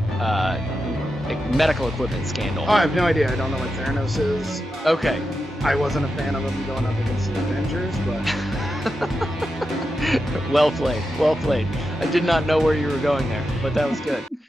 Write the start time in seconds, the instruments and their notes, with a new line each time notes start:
0.09 fingered electric bass E1, distorted electric guitar E2, lead electric guitar A5, high tom
0.23 mid tom
0.38 fingered electric bass B1, distorted electric guitar B2, lead electric guitar E5, mid tom
0.67 mid tom
0.81 mid tom
0.95 fingered electric bass D2, distorted electric guitar D3, mid tom
0.99 lead electric guitar B4
1.24 lead electric guitar D5, floor tom
1.39 floor tom
1.53 fingered electric bass B0, distorted electric guitar B1, kick, crash
1.83 ride
2.11 fingered electric bass D1, distorted electric guitar D2, kick, ride
2.41 fingered electric bass B0, distorted electric guitar B1, kick, ride
2.70 snare, ride
2.98 fingered electric bass A1, distorted electric guitar A2, kick, ride
3.28 fingered electric bass B0, distorted electric guitar B1, kick, ride
3.57 snare, ride
3.86 fingered electric bass A1, distorted electric guitar A2, kick, ride
4.15 fingered electric bass F#1, distorted electric guitar F#2, kick, ride
4.44 ride
4.74 ride
5.03 kick, snare, ride
5.32 ride
5.60 fingered electric bass D1, distorted electric guitar D2, kick, ride
5.89 fingered electric bass E1, distorted electric guitar E2, kick, snare, ride
6.18 fingered electric bass G1, distorted electric guitar G2, kick, ride
6.48 ride
6.77 fingered electric bass A1, distorted electric guitar A2, kick, ride
7.06 fingered electric bass G1, distorted electric guitar G2, kick, ride
7.35 snare, ride
7.64 fingered electric bass E1, distorted electric guitar E2, kick, ride
7.94 fingered electric bass G1, distorted electric guitar G2, kick, ride
8.24 ride
8.52 fingered electric bass D2, distorted electric guitar D3, kick, ride
8.82 ride
9.10 fingered electric bass E2, distorted electric guitar E3, kick, ride
9.40 ride
9.69 snare, ride
9.98 fingered electric bass B1, distorted electric guitar B2, kick, ride
10.27 fingered electric bass E2, distorted electric guitar E3, kick, ride
10.56 ride
10.85 fingered electric bass E1, distorted electric guitar E2, kick, crash
11.14 ride
11.44 fingered electric bass G1, distorted electric guitar G2, kick, ride
11.73 fingered electric bass E1, distorted electric guitar E2, kick, ride
12.02 snare, ride
12.31 fingered electric bass D1, distorted electric guitar D2, kick, ride
12.60 fingered electric bass E1, distorted electric guitar E2, kick, ride
12.90 snare, ride
13.19 fingered electric bass D1, distorted electric guitar D2, kick, ride
13.48 fingered electric bass B1, distorted electric guitar B2, kick, ride
13.78 ride
14.07 ride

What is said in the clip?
uh, m- medical equipment scandal. Oh, I have no idea. I don't know what Theranos is. Um, okay. I wasn't a fan of him going up against the Avengers, but well played. Well played. I did not know where you were going there, but that was good.